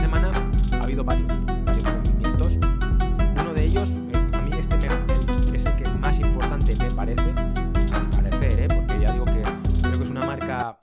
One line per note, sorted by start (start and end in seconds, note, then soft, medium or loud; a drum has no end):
0.00 0.14 G1 loud
0.00 0.33 E2 medium
0.00 0.91 E3 medium
0.00 0.13 G3 medium
0.00 0.13 F#4 medium
0.00 0.12 F#5 medium
0.15 0.52 E1 loud
0.15 0.52 G3 medium
0.15 0.32 E4 medium
0.15 0.31 E5 medium
0.15 kick loud
0.34 0.91 E2 medium
0.34 0.70 G4 medium
0.34 0.70 G5 medium
0.34 clap loud
0.34 closed hi-hat medium
0.53 1.08 E1 loud
0.53 1.28 G3 medium
0.53 kick loud
0.53 closed hi-hat medium
0.58 closed hi-hat medium
0.63 closed hi-hat medium
0.68 1.67 B3 medium
0.68 closed hi-hat medium
0.72 1.08 F#4 medium
0.72 1.08 F#5 medium
0.72 closed hi-hat soft
0.82 closed hi-hat medium
0.92 1.09 E2 medium
1.10 1.65 E1 loud
1.10 1.85 E2 medium
1.10 1.26 E4 loud
1.10 1.26 E5 loud
1.10 kick loud
1.10 closed hi-hat medium
1.29 1.66 G3 medium
1.29 1.45 E4 medium
1.29 1.45 E5 medium
1.48 2.43 E3 medium
1.48 1.64 F#4 medium
1.48 1.64 F#5 medium
1.48 closed hi-hat medium
1.67 2.04 E1 loud
1.67 2.03 G3 loud
1.67 1.83 E4 medium
1.67 1.83 E5 medium
1.67 kick loud
1.67 closed hi-hat soft
1.73 closed hi-hat medium
1.80 closed hi-hat medium
1.86 2.41 E2 medium
1.86 2.22 D#4 medium
1.86 2.22 D#5 medium
1.86 clap loud
1.86 closed hi-hat medium
2.05 2.33 E1 loud
2.05 2.62 G3 medium
2.05 kick loud
2.05 closed hi-hat medium
2.24 2.62 B3 medium
2.24 2.60 D#4 medium
2.24 2.60 D#5 medium
2.24 closed hi-hat medium
2.34 2.61 E2 loud
2.34 kick medium
2.43 2.60 E2 medium
2.43 closed hi-hat medium
2.62 2.90 E1 loud
2.62 3.36 E2 medium
2.62 2.79 E4 medium
2.62 2.78 E5 loud
2.62 kick loud
2.62 closed hi-hat medium
2.81 3.17 G3 medium
2.81 2.97 F#4 medium
2.81 2.97 F#5 medium
2.81 closed hi-hat medium
2.91 3.18 E1 loud
2.91 kick loud
3.00 3.95 E3 medium
3.00 3.16 F#4 medium
3.00 3.16 F#5 medium
3.00 closed hi-hat medium
3.19 3.37 E1 loud
3.19 3.56 G3 loud
3.19 3.36 E4 medium
3.19 3.35 E5 medium
3.19 kick loud
3.38 3.94 E2 medium
3.38 3.74 G4 medium
3.38 3.74 G5 medium
3.38 clap loud
3.38 closed hi-hat medium
3.57 3.93 E2 loud
3.57 4.31 G3 medium
3.57 kick loud
3.57 closed hi-hat medium
3.62 closed hi-hat medium
3.67 closed hi-hat medium
3.72 closed hi-hat medium
3.76 4.71 B3 loud
3.76 4.12 F#4 medium
3.76 4.12 F#5 medium
3.76 closed hi-hat soft
3.86 closed hi-hat medium
3.95 4.13 E2 medium
4.14 4.69 E1 loud
4.14 4.88 E2 medium
4.14 4.30 E4 medium
4.14 4.30 E5 loud
4.14 kick loud
4.14 closed hi-hat medium
4.33 4.70 G3 medium
4.33 4.49 E4 medium
4.33 4.49 E5 medium
4.51 5.47 E3 medium
4.51 4.68 F#4 medium
4.51 4.68 F#5 medium
4.51 closed hi-hat medium
4.71 4.91 E1 loud
4.71 5.08 G3 loud
4.71 4.87 E4 medium
4.71 4.87 E5 medium
4.71 kick loud
4.71 closed hi-hat soft
4.81 closed hi-hat medium
4.90 5.01 F#1 loud
4.90 5.45 E2 medium
4.90 5.06 B3 medium
4.90 5.06 B4 medium
4.90 clap loud
4.90 closed hi-hat medium
5.00 5.08 E1 loud
5.09 5.37 E1 loud
5.09 5.66 G3 medium
5.09 5.25 C4 medium
5.09 5.25 C5 medium
5.09 kick loud
5.09 closed hi-hat medium
5.15 closed hi-hat medium
5.22 closed hi-hat medium
5.28 5.66 B3 medium
5.28 5.64 B3 medium
5.28 5.64 B4 medium
5.28 closed hi-hat soft
5.33 closed hi-hat medium
5.38 5.65 E1 loud
5.38 kick medium
5.38 closed hi-hat medium
5.42 closed hi-hat medium
5.47 5.64 E2 medium
5.47 closed hi-hat medium
5.66 5.94 E1 loud
5.66 6.40 E2 medium
5.66 5.82 E4 medium
5.66 5.82 E5 loud
5.66 kick loud
5.66 closed hi-hat medium
5.85 6.21 G3 medium
5.85 6.01 F#4 medium
5.85 6.01 F#5 medium
5.85 closed hi-hat medium
5.95 6.22 G1 loud
5.95 kick loud
6.04 6.99 E3 medium
6.04 6.20 F#4 medium
6.04 6.20 F#5 medium
6.04 closed hi-hat medium
6.23 6.59 E1 loud
6.23 6.60 G3 medium
6.23 6.39 E4 medium
6.23 6.39 E5 medium
6.23 kick loud
6.42 6.98 E2 medium
6.42 6.78 G4 medium
6.42 6.77 G5 medium
6.42 clap loud
6.42 closed hi-hat medium
6.61 7.15 E1 loud
6.61 7.36 G3 medium
6.61 kick loud
6.61 closed hi-hat medium
6.66 closed hi-hat medium
6.71 closed hi-hat medium
6.75 7.74 B3 medium
6.75 closed hi-hat medium
6.80 7.16 F#4 medium
6.80 7.15 F#5 medium
6.80 closed hi-hat soft
6.90 closed hi-hat medium
7.00 7.17 E2 medium
7.18 7.72 E1 loud
7.18 7.93 E2 medium
7.18 7.34 E4 medium
7.18 7.34 E5 loud
7.18 kick loud
7.18 closed hi-hat medium
7.37 7.74 G3 medium
7.37 7.53 E4 medium
7.37 7.53 E5 medium
7.56 8.51 E3 medium
7.56 7.72 F#4 medium
7.56 7.72 F#5 medium
7.56 closed hi-hat medium
7.75 8.11 E1 loud
7.75 8.11 G3 loud
7.75 7.91 E4 medium
7.75 7.91 E5 medium
7.75 kick loud
7.75 closed hi-hat soft
7.81 closed hi-hat medium
7.87 closed hi-hat medium
7.94 8.49 E2 medium
7.94 8.30 D#4 medium
7.94 8.29 D#5 medium
7.94 clap loud
7.94 closed hi-hat medium
8.13 8.41 E1 loud
8.13 8.70 G3 medium
8.13 kick loud
8.13 closed hi-hat medium
8.32 8.70 B3 loud
8.32 8.68 D#4 medium
8.32 8.67 D#5 medium
8.32 closed hi-hat medium
8.42 8.69 E2 loud
8.42 kick loud
8.50 8.68 E2 medium
8.50 closed hi-hat medium
8.70 8.98 E1 loud
8.70 9.44 E2 medium
8.70 8.86 E4 medium
8.70 8.86 E5 loud
8.70 kick loud
8.70 closed hi-hat medium
8.89 9.25 G3 medium
8.89 9.05 F#4 medium
8.89 9.05 F#5 medium
8.89 closed hi-hat medium
8.99 9.26 E1 loud
8.99 kick loud
9.07 10.02 E3 medium
9.07 9.24 F#4 medium
9.07 9.24 F#5 medium
9.07 closed hi-hat medium
9.26 9.45 E1 loud
9.26 9.63 G3 loud
9.26 9.43 E4 medium
9.26 9.43 E5 medium
9.26 kick loud
9.45 10.01 E2 medium
9.45 9.82 G4 medium
9.45 9.81 G5 medium
9.45 clap loud
9.45 closed hi-hat medium
9.65 10.01 E2 loud
9.65 10.39 G3 medium
9.65 kick loud
9.65 closed hi-hat medium
9.70 closed hi-hat medium
9.75 closed hi-hat medium
9.79 closed hi-hat medium
9.84 10.63 B3 loud
9.84 10.20 F#4 medium
9.84 10.19 F#5 medium
9.84 closed hi-hat soft
9.94 closed hi-hat medium
10.03 10.21 E2 medium
10.22 10.63 E2 medium
10.22 10.38 E4 medium
10.22 10.38 E5 loud
10.40 10.63 G3 medium
10.40 10.57 E4 medium
10.40 10.57 E5 medium
10.59 10.63 E3 medium